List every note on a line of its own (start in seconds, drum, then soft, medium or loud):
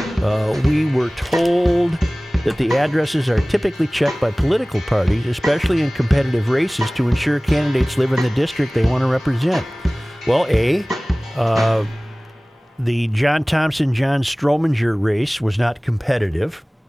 0.17 kick loud
0.29 ride medium
0.53 snare soft
0.53 ride soft
0.64 kick loud
0.64 ride medium
0.99 ride medium
1.20 cross-stick soft
1.20 ride soft
1.31 cross-stick medium
1.31 hi-hat pedal soft
1.31 ride medium
1.66 kick medium
1.66 ride medium
1.87 ride soft
2.00 kick medium
2.00 ride medium
2.34 kick medium
2.34 ride soft
2.69 cross-stick loud
2.69 hi-hat pedal medium
2.69 ride medium
3.03 ride medium
3.26 cross-stick soft
3.26 ride soft
3.37 kick loud
3.37 ride medium
3.72 ride medium
3.94 cross-stick soft
3.94 ride soft
4.05 cross-stick medium
4.05 hi-hat pedal soft
4.05 ride medium
4.39 kick medium
4.39 ride medium
4.61 ride soft
4.74 ride medium
5.08 kick medium
5.08 ride medium
5.43 cross-stick loud
5.43 hi-hat pedal medium
5.43 ride medium
5.64 kick medium
5.76 ride medium
6.00 cross-stick soft
6.11 kick loud
6.11 ride medium
6.46 ride medium
6.67 cross-stick soft
6.67 ride soft
6.78 cross-stick medium
6.78 hi-hat pedal soft
6.78 ride medium
7.12 kick medium
7.12 ride medium
7.48 kick medium
7.48 ride medium
7.81 kick medium
7.81 ride medium
8.03 ride soft
8.16 cross-stick loud
8.16 hi-hat pedal soft
8.16 ride medium
8.49 ride medium
8.73 cross-stick soft
8.73 ride soft
8.84 kick loud
8.84 ride medium
9.19 ride medium
9.41 cross-stick soft
9.51 cross-stick medium
9.51 hi-hat pedal soft
9.51 ride medium
9.85 kick medium
9.85 ride medium
10.08 ride soft
10.21 ride medium
10.54 kick medium
10.54 ride medium
10.89 cross-stick loud
10.89 hi-hat pedal medium
10.89 ride medium
11.10 kick medium
11.22 ride medium
11.46 cross-stick soft
11.46 ride soft
11.57 snare medium
11.57 floor tom medium
11.57 crash medium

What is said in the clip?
uh, we were told that the addresses are typically checked by political parties, especially in competitive races, to ensure candidates live in the district they want to represent. Well, A, uh, the John Thompson John Strominger race was not competitive.